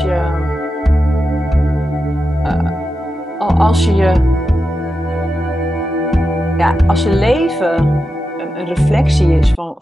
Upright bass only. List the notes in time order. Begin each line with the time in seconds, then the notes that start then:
Already playing: D2
0.86 D2
1.52 D2
2.50 E2
3.50 E2
4.15 B1
4.48 E2
6.13 E2
6.79 E2
7.12 B1
7.78 D2
8.77 D2
9.43 A1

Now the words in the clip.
je, eh, al- als je je, ja, als je leven een, een reflectie is van,